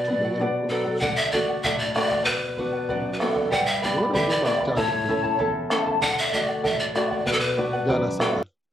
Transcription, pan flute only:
0.00 0.40 D5 medium
0.69 0.99 A4 medium
1.00 1.18 F#5 medium
1.16 1.33 E5 medium
1.32 1.64 D5 medium
1.63 1.80 E5 medium
1.79 1.93 D5 medium
1.94 2.27 D5 medium
2.25 3.13 B4 loud
3.13 3.21 B4 medium
3.20 3.53 A4 medium
3.52 3.66 F#5 loud
3.66 3.85 E5 medium
3.83 4.14 D5 medium
4.15 4.29 E5 medium
4.30 4.44 D5 medium
4.45 4.74 D5 medium
4.76 5.39 C#5 loud
5.71 5.78 A4 medium
6.02 6.20 F#5 medium
6.18 6.35 E5 medium
6.33 6.64 D5 medium
6.65 6.79 E5 medium
6.79 6.85 D5 medium
6.95 7.24 D5 medium
7.26 7.34 B4 medium
7.32 7.42 A4 medium
7.40 7.90 B4 medium
8.21 8.43 A4 medium

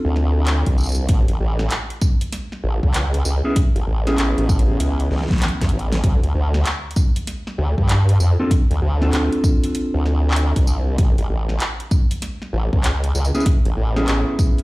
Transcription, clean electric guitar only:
0.00 1.07 C4 medium
0.00 1.07 D4 medium
0.00 1.07 F4 medium
0.00 1.07 A4 loud
3.44 3.57 B3 medium
3.44 3.57 C#4 medium
3.44 3.57 E4 medium
3.44 3.57 G#4 loud
4.07 6.02 B3 loud
4.07 6.02 C#4 medium
4.07 6.02 E4 medium
4.07 6.02 G#4 loud
8.40 8.52 C4 loud
8.40 8.52 D4 medium
8.40 8.52 F4 medium
8.40 8.52 A4 loud
9.01 10.97 C4 medium
9.01 10.97 D4 medium
9.01 10.97 F4 medium
9.01 10.97 A4 loud
13.34 13.47 B3 loud
13.34 13.47 C#4 medium
13.34 13.47 E4 medium
13.34 13.47 G#4 loud
13.96 14.63 B3 medium
13.96 14.63 C#4 medium
13.96 14.63 E4 medium
13.96 14.63 G#4 loud

